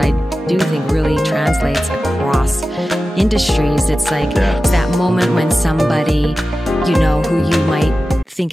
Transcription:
Already playing: grand piano D#3 A#3 C4 G#4, analog synth pad G#3 A#3 C4
0.03 fm bass D#2, clean electric guitar G#3, kick, closed hi-hat
0.18 muted clean electric guitar stroke
0.32 clean electric guitar D#4, closed hi-hat
0.47 fm bass D#3
0.60 fm bass D#3, clean electric guitar D#4, clap, closed hi-hat
0.76 muted clean electric guitar stroke
0.88 grand piano G#4, kick, closed hi-hat
1.03 fm bass D#2, clean electric guitar C4, grand piano A#4
1.16 fm bass D#3, grand piano C5, muted clean electric guitar stroke, closed hi-hat
1.32 grand piano D#5
1.46 clean electric guitar C4, grand piano F5, kick, closed hi-hat
1.61 fm bass D#2, clean electric guitar A#3, grand piano D#5
1.74 fm bass D#2, grand piano D#5, clap, closed hi-hat
1.90 clean electric guitar C4, grand piano C5
2.03 fm bass F2, grand piano F3 G#3 C4 A#4 G5, analog synth pad F3 F4, muted clean electric guitar stroke, closed hi-hat
2.19 clean electric guitar C4, grand piano G#4
2.34 fm bass F2, clean electric guitar F4, kick, closed hi-hat
2.49 muted clean electric guitar stroke
2.63 clean electric guitar D#4, closed hi-hat
2.78 fm bass F3
2.91 fm bass F3, clean electric guitar D#4, clap, closed hi-hat
3.07 muted clean electric guitar stroke
3.20 grand piano D#5, kick, closed hi-hat
3.35 fm bass F2, clean electric guitar C4, grand piano F5
3.49 fm bass A#1, grand piano F3 A#3 D4 G#4 G5, analog synth pad A#3 D4, muted clean electric guitar stroke, kick, closed hi-hat
3.78 fm bass G#1, clean electric guitar C4, kick, closed hi-hat
3.93 clean electric guitar A#3
4.07 grand piano G#5, clap, closed hi-hat
4.22 fm bass A#1, clean electric guitar C4
4.35 fm bass G1, grand piano F3 A#3 D4 G#4 A#5, muted clean electric guitar stroke, kick, closed hi-hat
4.51 fm bass G#1, clean electric guitar C4
4.64 fm bass A#1, grand piano F3 A#3 D4 A#4, analog synth pad A#3 D4 F4, clean electric guitar C4, kick, closed hi-hat, crash
4.93 clean electric guitar A#3, closed hi-hat
5.08 fm bass A#2, muted clean electric guitar stroke
5.20 fm bass A#2, grand piano A#4, muted clean electric guitar stroke, clap, closed hi-hat
5.37 grand piano F3 A#3 D4 A#4, clean electric guitar D4
5.51 grand piano F3 A#3 D4 G#4, clean electric guitar A#3, kick, closed hi-hat
5.66 fm bass A#1
5.79 fm bass A#2, clean electric guitar C4, grand piano D5, closed hi-hat
6.09 muted clean electric guitar stroke, kick, closed hi-hat
6.24 fm bass A#1, clean electric guitar A#3
6.37 fm bass A#1, clap, closed hi-hat
6.53 clean electric guitar D4
6.66 fm bass F1, grand piano F3 G#3 C4 G4, analog synth pad G#3 G4, muted clean electric guitar stroke, closed hi-hat
6.82 clean electric guitar F4
6.94 fm bass F1, clean electric guitar C4, grand piano C5, kick, closed hi-hat
7.24 clean electric guitar A#3, closed hi-hat
7.39 fm bass F2, muted clean electric guitar stroke
7.51 fm bass F2, grand piano C5, muted clean electric guitar stroke, clap, closed hi-hat
7.68 grand piano F3 G#3 C4 G4, clean electric guitar C4
7.82 grand piano F3 G#3 C4 G4, clean electric guitar A#3, kick, closed hi-hat
7.97 fm bass F1
8.10 fm bass G#1, clean electric guitar C4, kick, closed hi-hat

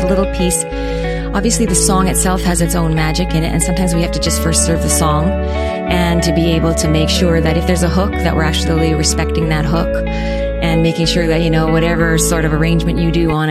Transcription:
Already playing: sub bass A1, clean electric guitar E3 G#4, analog synth pad E3 C#4, soft synth lead C#5
0.07 clean electric guitar B3
0.23 clean electric guitar C#4
0.39 clean electric guitar G#4, soft synth lead B4
0.71 sub bass G#1, clean electric guitar C#4
1.04 clean electric guitar F#4
1.68 sub bass A1, clean electric guitar E3, soft synth lead A4
2.01 clean electric guitar C#4
2.65 clean electric guitar C#4
2.97 sub bass A1, clean electric guitar G#4
3.29 clean electric guitar C#4
3.61 clean electric guitar G#4, soft synth lead C#5
3.94 clean electric guitar G#3
4.25 sub bass D2, analog synth pad F#3 D4 F#4 A4, clean electric guitar A3, soft synth lead D5
4.58 clean electric guitar D4
4.75 sub bass D2
4.91 clean electric guitar F#4
5.23 clean electric guitar D4
5.54 clean electric guitar F#4, soft synth lead E5
5.87 sub bass C#2, clean electric guitar D4
6.19 clean electric guitar F#4
6.52 clean electric guitar A3
6.84 sub bass D2, clean electric guitar A3, analog synth pad B4, soft synth lead D5
7.16 clean electric guitar D4, soft synth lead B4
7.48 clean electric guitar F#4
7.81 clean electric guitar D4
8.13 sub bass D2, clean electric guitar F#4
8.45 clean electric guitar D4
8.78 clean electric guitar F#4, soft synth lead A4
9.10 clean electric guitar A3
9.42 sub bass A1, clean electric guitar E3, analog synth pad E3 A3 C#4, soft synth lead C#5
9.74 clean electric guitar C#4
9.91 sub bass A1
10.07 clean electric guitar G#4
10.39 clean electric guitar C#4
10.71 clean electric guitar G#4, soft synth lead B4
11.03 sub bass G#1, clean electric guitar C#4
11.68 clean electric guitar A3
12.00 sub bass A1, clean electric guitar E3, analog synth pad B3, soft synth lead A4
12.33 clean electric guitar C#4
12.98 clean electric guitar C#4
13.29 sub bass A1, clean electric guitar G#4

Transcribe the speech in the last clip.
a little piece. Obviously, the song itself has its own magic in it, and sometimes we have to just first serve the song, and to be able to make sure that if there's a hook, that we're actually respecting that hook, and making sure that you know whatever sort of arrangement you do on